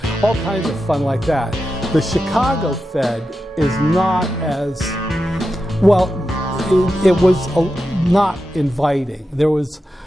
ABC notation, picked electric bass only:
X:1
M:4/4
L:1/8
Q:1/4=101
K:Amix
V:1 name="Picked electric bass" clef=bass
A,,, E,, A,,, A,,, A,,, =C,,2 G,, | E,, z3 A,,,2 E,, z | A,,, E,, A,,, A,,, A,,, =C,,2 G,, | =C,, D,, C,, A,,, ^D,,2 =D,, G,, |]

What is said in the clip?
all kinds of fun like that. The Chicago Fed is not as well, it, it was uh, not inviting. There was